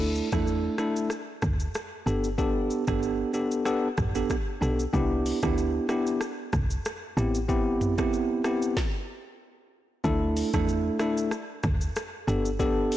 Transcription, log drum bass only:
0.00 0.22 D2 loud
0.33 0.69 E2 medium
1.43 1.68 D2 medium
2.06 2.71 G1 loud
2.88 3.25 G1 loud
3.98 4.23 A1 medium
4.62 4.87 B1 medium
4.94 5.33 C2 loud
5.43 5.80 D2 medium
6.53 6.79 C2 loud
7.17 8.00 A1 loud
7.98 8.35 G1 medium
10.04 10.44 D2 loud
10.54 10.91 E2 medium
11.64 11.89 D2 medium
12.28 12.92 G1 loud

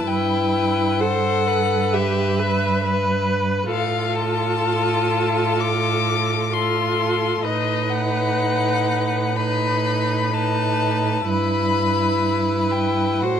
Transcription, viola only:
0.08 1.02 E4 soft
1.00 1.95 A4 soft
1.93 2.41 G4 soft
2.40 2.84 B4 soft
2.84 3.70 B4 soft
3.71 6.49 F4 soft
6.54 7.46 F4 soft
7.44 9.37 D#4 soft
9.37 10.33 D#4 soft
10.34 11.27 D#4 soft
11.29 13.24 E4 soft
13.22 13.40 F#4 soft

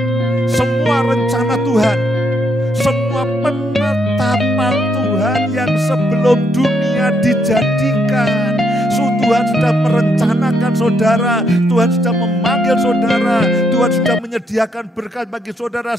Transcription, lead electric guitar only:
0.00 0.53 C5 medium
0.54 0.86 C5 medium
0.86 1.83 A#4 medium
1.83 3.40 C5 medium
2.80 3.75 C#5 medium
3.76 4.34 D#5 medium
4.34 4.40 F5 medium
4.40 4.70 D#5 medium
4.71 5.32 D#5 medium
5.35 5.44 F5 medium
5.68 6.37 D#5 medium
6.65 7.51 C#5 medium
7.57 7.61 F5 medium
7.62 8.26 D#5 medium
8.27 8.59 D#5 medium
8.59 9.22 F5 medium
9.23 9.53 F5 medium
9.54 10.23 D#5 medium
12.46 13.06 F5 loud
13.10 13.40 C5 medium
13.42 14.02 C5 medium
14.06 14.19 D#5 medium

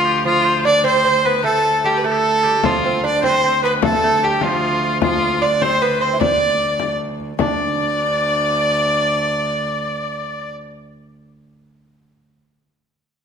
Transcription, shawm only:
0.05 0.24 G4 medium
0.25 0.47 F4 medium
0.45 0.67 C5 medium
0.66 0.85 D5 medium
0.85 1.26 C5 medium
1.24 1.47 B4 medium
1.45 1.64 A4 medium
1.65 1.83 A4 medium
1.85 2.06 G4 medium
2.04 2.13 A4 medium
2.11 2.19 G4 medium
2.18 2.45 A4 medium
2.43 2.62 G4 medium
2.63 2.94 F4 medium
3.21 3.30 C5 medium
3.29 3.37 B4 medium
3.36 3.62 C5 medium
3.62 3.84 B4 medium
3.83 4.22 A4 medium
4.22 4.44 G4 medium
4.42 4.50 F4 medium
4.49 4.56 G4 medium
4.54 5.00 F4 medium
5.00 5.38 F4 medium
5.41 5.50 D5 medium
5.61 5.98 C5 medium
6.00 6.09 C5 medium
6.20 6.96 D5 medium
7.40 10.53 D5 loud

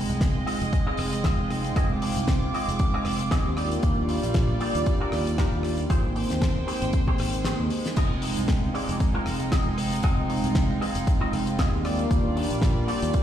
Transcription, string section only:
0.00 3.53 G#3 medium
0.00 5.86 F4 medium
0.00 1.74 D#5 medium
1.76 3.55 D6 medium
3.57 5.88 G3 medium
3.57 5.88 D5 medium
5.91 11.81 G#3 medium
5.91 7.95 C5 medium
5.91 7.95 G5 medium
7.97 11.81 D#4 medium
7.97 13.23 F4 medium
11.85 13.23 G3 medium
11.85 13.23 D5 medium

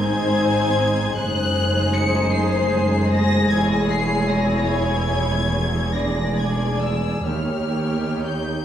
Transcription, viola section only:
0.00 1.16 C4 medium
0.00 1.14 D#4 medium
1.17 5.90 G#3 medium
1.17 3.47 D#4 medium
3.51 5.90 E4 medium
5.94 7.21 G#3 medium
5.94 7.21 D4 medium
7.25 8.64 A#3 medium
7.25 8.64 D#4 medium

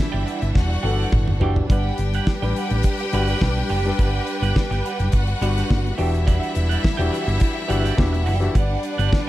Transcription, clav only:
0.00 0.25 E3 medium
0.00 0.26 D4 medium
0.00 0.26 F#4 medium
0.00 0.26 G4 loud
0.84 1.34 E3 medium
0.84 1.34 D4 medium
0.84 1.34 F#4 medium
0.84 1.35 A4 medium
1.40 1.66 E3 medium
1.40 1.66 D4 medium
1.40 1.66 F#4 medium
1.40 1.66 G4 medium
1.69 2.32 G3 medium
1.69 2.32 D4 medium
1.69 2.32 G4 medium
1.69 2.32 B4 medium
2.42 3.04 G3 medium
2.42 3.04 D4 medium
2.42 3.04 G4 medium
2.42 3.04 B4 loud
3.13 3.38 G3 medium
3.13 3.38 D4 medium
3.13 3.38 F#4 medium
3.13 3.38 B4 medium
3.41 3.79 G3 medium
3.41 3.79 D4 medium
3.41 3.80 G4 medium
3.41 3.80 B4 loud
3.86 4.83 G3 medium
3.86 4.84 D4 medium
3.86 4.84 G4 medium
3.86 4.84 B4 loud
5.41 5.91 G3 medium
5.41 5.91 D4 medium
5.41 5.92 F#4 medium
5.41 5.92 D5 medium
5.98 6.85 E3 medium
5.98 6.85 D4 medium
5.98 6.85 F#4 medium
5.98 6.86 G4 medium
6.98 7.60 E3 loud
6.98 7.61 D4 medium
6.98 7.61 F#4 medium
6.98 7.61 G4 loud
7.68 7.94 E3 medium
7.68 7.94 D4 medium
7.68 7.94 F#4 medium
7.68 7.95 G4 medium
7.97 8.36 E3 loud
7.97 8.36 D4 medium
7.97 8.36 F#4 medium
7.97 8.36 G4 loud
8.40 8.55 E3 medium
8.40 8.55 D4 medium
8.40 8.55 F#4 medium
8.40 8.55 G4 loud

